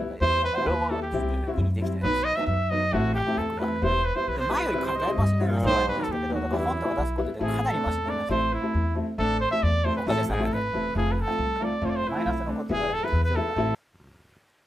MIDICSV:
0, 0, Header, 1, 4, 480
1, 0, Start_track
1, 0, Key_signature, 1, "minor"
1, 0, Tempo, 450113
1, 223, Time_signature, 2, 2, 24, 8
1, 7421, Tempo, 440852
1, 7907, Key_signature, 0, "minor"
1, 14814, End_track
2, 0, Start_track
2, 0, Title_t, "Cornet"
2, 0, Program_c, 0, 56
2, 227, Note_on_c, 0, 72, 117
2, 450, Note_off_c, 0, 72, 0
2, 470, Note_on_c, 0, 71, 101
2, 585, Note_on_c, 0, 72, 95
2, 601, Note_off_c, 0, 71, 0
2, 710, Note_on_c, 0, 71, 89
2, 726, Note_off_c, 0, 72, 0
2, 962, Note_on_c, 0, 69, 80
2, 978, Note_off_c, 0, 71, 0
2, 1076, Note_off_c, 0, 69, 0
2, 1091, Note_on_c, 0, 67, 65
2, 1762, Note_off_c, 0, 67, 0
2, 2160, Note_on_c, 0, 71, 112
2, 2391, Note_on_c, 0, 75, 106
2, 2407, Note_off_c, 0, 71, 0
2, 2516, Note_on_c, 0, 76, 94
2, 2532, Note_off_c, 0, 75, 0
2, 2623, Note_off_c, 0, 76, 0
2, 2630, Note_on_c, 0, 76, 85
2, 2877, Note_on_c, 0, 75, 93
2, 2893, Note_off_c, 0, 76, 0
2, 3128, Note_on_c, 0, 66, 89
2, 3144, Note_off_c, 0, 75, 0
2, 3346, Note_off_c, 0, 66, 0
2, 3353, Note_on_c, 0, 67, 89
2, 3604, Note_on_c, 0, 69, 76
2, 3620, Note_off_c, 0, 67, 0
2, 3833, Note_on_c, 0, 71, 85
2, 3849, Note_off_c, 0, 69, 0
2, 4090, Note_on_c, 0, 72, 100
2, 4106, Note_off_c, 0, 71, 0
2, 4318, Note_on_c, 0, 71, 88
2, 4334, Note_off_c, 0, 72, 0
2, 4432, Note_on_c, 0, 72, 88
2, 4448, Note_off_c, 0, 71, 0
2, 4565, Note_on_c, 0, 71, 82
2, 4581, Note_off_c, 0, 72, 0
2, 4672, Note_off_c, 0, 71, 0
2, 4678, Note_on_c, 0, 72, 85
2, 4803, Note_on_c, 0, 71, 77
2, 4819, Note_off_c, 0, 72, 0
2, 5173, Note_on_c, 0, 72, 84
2, 5189, Note_off_c, 0, 71, 0
2, 5255, Note_off_c, 0, 72, 0
2, 5275, Note_on_c, 0, 75, 59
2, 5291, Note_on_c, 0, 72, 83
2, 5307, Note_off_c, 0, 75, 0
2, 5421, Note_on_c, 0, 75, 81
2, 5437, Note_off_c, 0, 72, 0
2, 5767, Note_off_c, 0, 75, 0
2, 6037, Note_on_c, 0, 72, 113
2, 6238, Note_off_c, 0, 72, 0
2, 6276, Note_on_c, 0, 71, 94
2, 6403, Note_on_c, 0, 69, 86
2, 6419, Note_off_c, 0, 71, 0
2, 6522, Note_on_c, 0, 67, 91
2, 6538, Note_off_c, 0, 69, 0
2, 6734, Note_off_c, 0, 67, 0
2, 6762, Note_on_c, 0, 66, 74
2, 6990, Note_on_c, 0, 64, 86
2, 7006, Note_off_c, 0, 66, 0
2, 7687, Note_off_c, 0, 64, 0
2, 7932, Note_on_c, 0, 68, 83
2, 8185, Note_on_c, 0, 69, 92
2, 8201, Note_off_c, 0, 68, 0
2, 8656, Note_on_c, 0, 74, 81
2, 8672, Note_off_c, 0, 69, 0
2, 8880, Note_off_c, 0, 74, 0
2, 8886, Note_on_c, 0, 72, 95
2, 9132, Note_on_c, 0, 64, 82
2, 9149, Note_off_c, 0, 72, 0
2, 9607, Note_off_c, 0, 64, 0
2, 9851, Note_on_c, 0, 69, 108
2, 10069, Note_off_c, 0, 69, 0
2, 10082, Note_on_c, 0, 72, 97
2, 10193, Note_off_c, 0, 72, 0
2, 10201, Note_on_c, 0, 76, 101
2, 10328, Note_on_c, 0, 74, 100
2, 10344, Note_off_c, 0, 76, 0
2, 10568, Note_on_c, 0, 72, 83
2, 10584, Note_off_c, 0, 74, 0
2, 10685, Note_off_c, 0, 72, 0
2, 10693, Note_on_c, 0, 71, 73
2, 10799, Note_off_c, 0, 71, 0
2, 10822, Note_on_c, 0, 69, 108
2, 11017, Note_off_c, 0, 69, 0
2, 11017, Note_on_c, 0, 69, 51
2, 11060, Note_on_c, 0, 68, 92
2, 11076, Note_off_c, 0, 69, 0
2, 11207, Note_on_c, 0, 69, 81
2, 11224, Note_off_c, 0, 68, 0
2, 11315, Note_on_c, 0, 71, 96
2, 11331, Note_off_c, 0, 69, 0
2, 11777, Note_off_c, 0, 71, 0
2, 11789, Note_on_c, 0, 68, 91
2, 11948, Note_on_c, 0, 71, 58
2, 11964, Note_off_c, 0, 68, 0
2, 12053, Note_on_c, 0, 69, 95
2, 12070, Note_off_c, 0, 71, 0
2, 12518, Note_on_c, 0, 74, 80
2, 12534, Note_off_c, 0, 69, 0
2, 12752, Note_on_c, 0, 72, 87
2, 12768, Note_off_c, 0, 74, 0
2, 12794, Note_on_c, 0, 74, 74
2, 12810, Note_off_c, 0, 72, 0
2, 12868, Note_on_c, 0, 72, 85
2, 12884, Note_off_c, 0, 74, 0
2, 13000, Note_on_c, 0, 64, 81
2, 13016, Note_off_c, 0, 72, 0
2, 13454, Note_off_c, 0, 64, 0
2, 13699, Note_on_c, 0, 68, 97
2, 13925, Note_on_c, 0, 69, 92
2, 13941, Note_off_c, 0, 68, 0
2, 14041, Note_on_c, 0, 71, 93
2, 14057, Note_off_c, 0, 69, 0
2, 14256, Note_off_c, 0, 71, 0
2, 14263, Note_on_c, 0, 71, 93
2, 14389, Note_on_c, 0, 69, 85
2, 14405, Note_off_c, 0, 71, 0
2, 14814, Note_off_c, 0, 69, 0
2, 14814, End_track
3, 0, Start_track
3, 0, Title_t, "Upright piano"
3, 0, Program_c, 1, 0
3, 222, Note_on_c, 1, 55, 74
3, 229, Note_on_c, 1, 59, 71
3, 237, Note_on_c, 1, 64, 87
3, 404, Note_off_c, 1, 55, 0
3, 407, Note_off_c, 1, 59, 0
3, 412, Note_off_c, 1, 64, 0
3, 599, Note_on_c, 1, 55, 68
3, 606, Note_on_c, 1, 59, 60
3, 617, Note_on_c, 1, 64, 73
3, 774, Note_off_c, 1, 55, 0
3, 777, Note_off_c, 1, 59, 0
3, 783, Note_off_c, 1, 64, 0
3, 958, Note_on_c, 1, 55, 58
3, 969, Note_on_c, 1, 59, 51
3, 972, Note_on_c, 1, 64, 74
3, 1074, Note_off_c, 1, 55, 0
3, 1080, Note_off_c, 1, 59, 0
3, 1081, Note_off_c, 1, 64, 0
3, 1200, Note_on_c, 1, 55, 78
3, 1211, Note_on_c, 1, 60, 77
3, 1216, Note_on_c, 1, 64, 79
3, 1376, Note_off_c, 1, 55, 0
3, 1382, Note_off_c, 1, 60, 0
3, 1384, Note_off_c, 1, 64, 0
3, 1558, Note_on_c, 1, 55, 64
3, 1573, Note_on_c, 1, 60, 58
3, 1577, Note_on_c, 1, 64, 80
3, 1736, Note_off_c, 1, 55, 0
3, 1744, Note_off_c, 1, 60, 0
3, 1746, Note_off_c, 1, 64, 0
3, 1925, Note_on_c, 1, 55, 76
3, 1930, Note_on_c, 1, 60, 67
3, 1943, Note_on_c, 1, 64, 75
3, 2041, Note_off_c, 1, 55, 0
3, 2043, Note_off_c, 1, 60, 0
3, 2049, Note_off_c, 1, 64, 0
3, 2165, Note_on_c, 1, 54, 77
3, 2177, Note_on_c, 1, 59, 76
3, 2181, Note_on_c, 1, 63, 97
3, 2341, Note_off_c, 1, 54, 0
3, 2347, Note_off_c, 1, 59, 0
3, 2349, Note_off_c, 1, 63, 0
3, 2523, Note_on_c, 1, 54, 60
3, 2535, Note_on_c, 1, 59, 60
3, 2543, Note_on_c, 1, 63, 70
3, 2701, Note_off_c, 1, 54, 0
3, 2706, Note_off_c, 1, 59, 0
3, 2711, Note_off_c, 1, 63, 0
3, 2885, Note_on_c, 1, 54, 64
3, 2895, Note_on_c, 1, 59, 64
3, 2904, Note_on_c, 1, 63, 78
3, 3002, Note_off_c, 1, 54, 0
3, 3007, Note_off_c, 1, 59, 0
3, 3011, Note_off_c, 1, 63, 0
3, 3119, Note_on_c, 1, 57, 87
3, 3128, Note_on_c, 1, 60, 77
3, 3136, Note_on_c, 1, 64, 90
3, 3299, Note_off_c, 1, 57, 0
3, 3304, Note_off_c, 1, 60, 0
3, 3308, Note_off_c, 1, 64, 0
3, 3479, Note_on_c, 1, 57, 62
3, 3491, Note_on_c, 1, 60, 59
3, 3500, Note_on_c, 1, 64, 60
3, 3659, Note_off_c, 1, 57, 0
3, 3665, Note_off_c, 1, 60, 0
3, 3670, Note_off_c, 1, 64, 0
3, 3834, Note_on_c, 1, 57, 60
3, 3847, Note_on_c, 1, 60, 63
3, 3854, Note_on_c, 1, 64, 66
3, 3957, Note_off_c, 1, 57, 0
3, 3963, Note_off_c, 1, 60, 0
3, 3967, Note_off_c, 1, 64, 0
3, 4067, Note_on_c, 1, 55, 81
3, 4074, Note_on_c, 1, 59, 81
3, 4091, Note_on_c, 1, 64, 82
3, 4253, Note_off_c, 1, 55, 0
3, 4257, Note_off_c, 1, 59, 0
3, 4265, Note_off_c, 1, 64, 0
3, 4424, Note_on_c, 1, 55, 59
3, 4429, Note_on_c, 1, 59, 56
3, 4437, Note_on_c, 1, 64, 69
3, 4611, Note_off_c, 1, 55, 0
3, 4614, Note_off_c, 1, 59, 0
3, 4618, Note_off_c, 1, 64, 0
3, 4789, Note_on_c, 1, 55, 64
3, 4800, Note_on_c, 1, 59, 55
3, 4803, Note_on_c, 1, 64, 68
3, 4914, Note_off_c, 1, 55, 0
3, 4919, Note_off_c, 1, 59, 0
3, 4921, Note_off_c, 1, 64, 0
3, 5030, Note_on_c, 1, 55, 74
3, 5038, Note_on_c, 1, 60, 80
3, 5053, Note_on_c, 1, 64, 75
3, 5213, Note_off_c, 1, 55, 0
3, 5217, Note_off_c, 1, 60, 0
3, 5225, Note_off_c, 1, 64, 0
3, 5392, Note_on_c, 1, 55, 68
3, 5402, Note_on_c, 1, 60, 61
3, 5410, Note_on_c, 1, 64, 69
3, 5574, Note_off_c, 1, 55, 0
3, 5578, Note_off_c, 1, 60, 0
3, 5582, Note_off_c, 1, 64, 0
3, 5755, Note_on_c, 1, 55, 65
3, 5762, Note_on_c, 1, 60, 68
3, 5768, Note_on_c, 1, 64, 75
3, 5874, Note_off_c, 1, 55, 0
3, 5878, Note_off_c, 1, 60, 0
3, 5881, Note_off_c, 1, 64, 0
3, 5993, Note_on_c, 1, 54, 80
3, 6006, Note_on_c, 1, 59, 79
3, 6018, Note_on_c, 1, 63, 96
3, 6172, Note_off_c, 1, 54, 0
3, 6178, Note_off_c, 1, 59, 0
3, 6185, Note_off_c, 1, 63, 0
3, 6349, Note_on_c, 1, 54, 65
3, 6353, Note_on_c, 1, 59, 58
3, 6367, Note_on_c, 1, 63, 73
3, 6529, Note_off_c, 1, 54, 0
3, 6531, Note_off_c, 1, 59, 0
3, 6538, Note_off_c, 1, 63, 0
3, 6703, Note_on_c, 1, 54, 65
3, 6716, Note_on_c, 1, 59, 60
3, 6730, Note_on_c, 1, 63, 75
3, 6825, Note_off_c, 1, 54, 0
3, 6831, Note_off_c, 1, 59, 0
3, 6838, Note_off_c, 1, 63, 0
3, 6933, Note_on_c, 1, 55, 80
3, 6944, Note_on_c, 1, 59, 69
3, 6960, Note_on_c, 1, 64, 97
3, 7118, Note_off_c, 1, 55, 0
3, 7124, Note_off_c, 1, 59, 0
3, 7132, Note_off_c, 1, 64, 0
3, 7296, Note_on_c, 1, 55, 60
3, 7303, Note_on_c, 1, 59, 53
3, 7308, Note_on_c, 1, 64, 73
3, 7479, Note_off_c, 1, 55, 0
3, 7483, Note_off_c, 1, 59, 0
3, 7485, Note_off_c, 1, 64, 0
3, 7649, Note_on_c, 1, 55, 76
3, 7659, Note_on_c, 1, 59, 66
3, 7663, Note_on_c, 1, 64, 84
3, 7778, Note_off_c, 1, 55, 0
3, 7783, Note_off_c, 1, 59, 0
3, 7785, Note_off_c, 1, 64, 0
3, 7892, Note_on_c, 1, 57, 69
3, 7906, Note_on_c, 1, 60, 74
3, 7910, Note_on_c, 1, 64, 85
3, 8081, Note_off_c, 1, 57, 0
3, 8088, Note_off_c, 1, 60, 0
3, 8090, Note_off_c, 1, 64, 0
3, 8256, Note_on_c, 1, 57, 55
3, 8265, Note_on_c, 1, 60, 60
3, 8278, Note_on_c, 1, 62, 62
3, 8444, Note_off_c, 1, 57, 0
3, 8449, Note_off_c, 1, 60, 0
3, 8455, Note_off_c, 1, 62, 0
3, 8610, Note_on_c, 1, 57, 56
3, 8619, Note_on_c, 1, 60, 53
3, 8629, Note_on_c, 1, 62, 71
3, 8742, Note_off_c, 1, 57, 0
3, 8746, Note_off_c, 1, 60, 0
3, 8752, Note_off_c, 1, 62, 0
3, 8867, Note_on_c, 1, 57, 73
3, 8873, Note_on_c, 1, 60, 75
3, 8888, Note_on_c, 1, 64, 85
3, 9052, Note_off_c, 1, 57, 0
3, 9055, Note_off_c, 1, 60, 0
3, 9062, Note_off_c, 1, 64, 0
3, 9223, Note_on_c, 1, 57, 60
3, 9233, Note_on_c, 1, 60, 61
3, 9246, Note_on_c, 1, 64, 68
3, 9411, Note_off_c, 1, 57, 0
3, 9416, Note_off_c, 1, 60, 0
3, 9422, Note_off_c, 1, 64, 0
3, 9585, Note_on_c, 1, 57, 59
3, 9594, Note_on_c, 1, 60, 55
3, 9605, Note_on_c, 1, 64, 65
3, 9712, Note_off_c, 1, 57, 0
3, 9716, Note_off_c, 1, 60, 0
3, 9722, Note_off_c, 1, 64, 0
3, 9840, Note_on_c, 1, 57, 83
3, 9849, Note_on_c, 1, 60, 61
3, 9867, Note_on_c, 1, 62, 97
3, 10020, Note_off_c, 1, 57, 0
3, 10025, Note_off_c, 1, 60, 0
3, 10034, Note_off_c, 1, 62, 0
3, 10200, Note_on_c, 1, 57, 63
3, 10207, Note_on_c, 1, 60, 50
3, 10217, Note_on_c, 1, 64, 66
3, 10381, Note_off_c, 1, 57, 0
3, 10384, Note_off_c, 1, 60, 0
3, 10389, Note_off_c, 1, 64, 0
3, 10557, Note_on_c, 1, 57, 69
3, 10566, Note_on_c, 1, 60, 60
3, 10578, Note_on_c, 1, 64, 67
3, 10679, Note_off_c, 1, 57, 0
3, 10684, Note_off_c, 1, 60, 0
3, 10689, Note_off_c, 1, 64, 0
3, 10802, Note_on_c, 1, 57, 82
3, 10807, Note_on_c, 1, 60, 67
3, 10816, Note_on_c, 1, 64, 84
3, 10982, Note_off_c, 1, 57, 0
3, 10984, Note_off_c, 1, 60, 0
3, 10989, Note_off_c, 1, 64, 0
3, 11159, Note_on_c, 1, 57, 63
3, 11164, Note_on_c, 1, 60, 55
3, 11170, Note_on_c, 1, 64, 71
3, 11340, Note_off_c, 1, 57, 0
3, 11343, Note_off_c, 1, 60, 0
3, 11346, Note_off_c, 1, 64, 0
3, 11529, Note_on_c, 1, 57, 60
3, 11537, Note_on_c, 1, 60, 57
3, 11547, Note_on_c, 1, 64, 64
3, 11645, Note_off_c, 1, 57, 0
3, 11648, Note_off_c, 1, 60, 0
3, 11654, Note_off_c, 1, 64, 0
3, 11769, Note_on_c, 1, 57, 65
3, 11776, Note_on_c, 1, 60, 63
3, 11784, Note_on_c, 1, 65, 76
3, 11944, Note_off_c, 1, 57, 0
3, 11948, Note_off_c, 1, 60, 0
3, 11952, Note_off_c, 1, 65, 0
3, 12113, Note_on_c, 1, 57, 63
3, 12121, Note_on_c, 1, 60, 52
3, 12126, Note_on_c, 1, 65, 61
3, 12295, Note_off_c, 1, 57, 0
3, 12299, Note_off_c, 1, 60, 0
3, 12302, Note_off_c, 1, 65, 0
3, 12473, Note_on_c, 1, 57, 67
3, 12484, Note_on_c, 1, 60, 57
3, 12486, Note_on_c, 1, 65, 68
3, 12595, Note_off_c, 1, 57, 0
3, 12601, Note_off_c, 1, 60, 0
3, 12602, Note_off_c, 1, 65, 0
3, 12708, Note_on_c, 1, 57, 69
3, 12711, Note_on_c, 1, 60, 69
3, 12726, Note_on_c, 1, 65, 83
3, 12891, Note_off_c, 1, 57, 0
3, 12893, Note_off_c, 1, 60, 0
3, 12900, Note_off_c, 1, 65, 0
3, 13074, Note_on_c, 1, 57, 61
3, 13080, Note_on_c, 1, 60, 54
3, 13089, Note_on_c, 1, 65, 72
3, 13253, Note_off_c, 1, 57, 0
3, 13256, Note_off_c, 1, 60, 0
3, 13261, Note_off_c, 1, 65, 0
3, 13422, Note_on_c, 1, 57, 62
3, 13429, Note_on_c, 1, 60, 62
3, 13443, Note_on_c, 1, 62, 77
3, 13546, Note_off_c, 1, 57, 0
3, 13550, Note_off_c, 1, 60, 0
3, 13557, Note_off_c, 1, 62, 0
3, 13660, Note_on_c, 1, 56, 71
3, 13668, Note_on_c, 1, 59, 76
3, 13678, Note_on_c, 1, 64, 90
3, 13844, Note_off_c, 1, 56, 0
3, 13848, Note_off_c, 1, 59, 0
3, 13853, Note_off_c, 1, 64, 0
3, 14028, Note_on_c, 1, 56, 63
3, 14034, Note_on_c, 1, 59, 59
3, 14042, Note_on_c, 1, 64, 66
3, 14207, Note_off_c, 1, 56, 0
3, 14210, Note_off_c, 1, 59, 0
3, 14213, Note_off_c, 1, 64, 0
3, 14387, Note_on_c, 1, 56, 61
3, 14396, Note_on_c, 1, 59, 62
3, 14402, Note_on_c, 1, 64, 80
3, 14505, Note_off_c, 1, 56, 0
3, 14509, Note_off_c, 1, 59, 0
3, 14512, Note_off_c, 1, 64, 0
3, 14611, Note_on_c, 1, 57, 70
3, 14624, Note_on_c, 1, 60, 77
3, 14630, Note_on_c, 1, 64, 95
3, 14795, Note_off_c, 1, 57, 0
3, 14802, Note_off_c, 1, 60, 0
3, 14805, Note_off_c, 1, 64, 0
3, 14814, End_track
4, 0, Start_track
4, 0, Title_t, "Upright bass"
4, 0, Program_c, 2, 32
4, 222, Note_on_c, 2, 40, 86
4, 513, Note_off_c, 2, 40, 0
4, 705, Note_on_c, 2, 39, 86
4, 1191, Note_on_c, 2, 36, 87
4, 1207, Note_off_c, 2, 39, 0
4, 1481, Note_off_c, 2, 36, 0
4, 1677, Note_on_c, 2, 42, 77
4, 2164, Note_on_c, 2, 35, 76
4, 2180, Note_off_c, 2, 42, 0
4, 2450, Note_off_c, 2, 35, 0
4, 2634, Note_on_c, 2, 42, 78
4, 3114, Note_on_c, 2, 33, 80
4, 3130, Note_off_c, 2, 42, 0
4, 3404, Note_off_c, 2, 33, 0
4, 3595, Note_on_c, 2, 40, 70
4, 4073, Note_on_c, 2, 28, 90
4, 4089, Note_off_c, 2, 40, 0
4, 4363, Note_off_c, 2, 28, 0
4, 4557, Note_on_c, 2, 35, 74
4, 5032, Note_off_c, 2, 35, 0
4, 5032, Note_on_c, 2, 36, 85
4, 5320, Note_off_c, 2, 36, 0
4, 5520, Note_on_c, 2, 43, 85
4, 6003, Note_on_c, 2, 35, 94
4, 6019, Note_off_c, 2, 43, 0
4, 6286, Note_off_c, 2, 35, 0
4, 6481, Note_on_c, 2, 39, 80
4, 6963, Note_off_c, 2, 39, 0
4, 6963, Note_on_c, 2, 40, 99
4, 7243, Note_off_c, 2, 40, 0
4, 7442, Note_on_c, 2, 35, 72
4, 7727, Note_off_c, 2, 35, 0
4, 7906, Note_on_c, 2, 33, 90
4, 8196, Note_off_c, 2, 33, 0
4, 8398, Note_on_c, 2, 40, 81
4, 8686, Note_off_c, 2, 40, 0
4, 8872, Note_on_c, 2, 33, 83
4, 9163, Note_off_c, 2, 33, 0
4, 9363, Note_on_c, 2, 40, 80
4, 9651, Note_off_c, 2, 40, 0
4, 9843, Note_on_c, 2, 33, 93
4, 10131, Note_off_c, 2, 33, 0
4, 10328, Note_on_c, 2, 40, 82
4, 10614, Note_off_c, 2, 40, 0
4, 10805, Note_on_c, 2, 33, 96
4, 10948, Note_off_c, 2, 33, 0
4, 11047, Note_on_c, 2, 33, 76
4, 11260, Note_off_c, 2, 33, 0
4, 11294, Note_on_c, 2, 32, 65
4, 11504, Note_off_c, 2, 32, 0
4, 11538, Note_on_c, 2, 28, 70
4, 11746, Note_off_c, 2, 28, 0
4, 11765, Note_on_c, 2, 29, 90
4, 12051, Note_off_c, 2, 29, 0
4, 12238, Note_on_c, 2, 36, 83
4, 12525, Note_off_c, 2, 36, 0
4, 12709, Note_on_c, 2, 29, 96
4, 12998, Note_off_c, 2, 29, 0
4, 13189, Note_on_c, 2, 35, 80
4, 13477, Note_off_c, 2, 35, 0
4, 13663, Note_on_c, 2, 28, 96
4, 13951, Note_off_c, 2, 28, 0
4, 14132, Note_on_c, 2, 40, 81
4, 14422, Note_off_c, 2, 40, 0
4, 14611, Note_on_c, 2, 33, 96
4, 14757, Note_off_c, 2, 33, 0
4, 14814, End_track
0, 0, End_of_file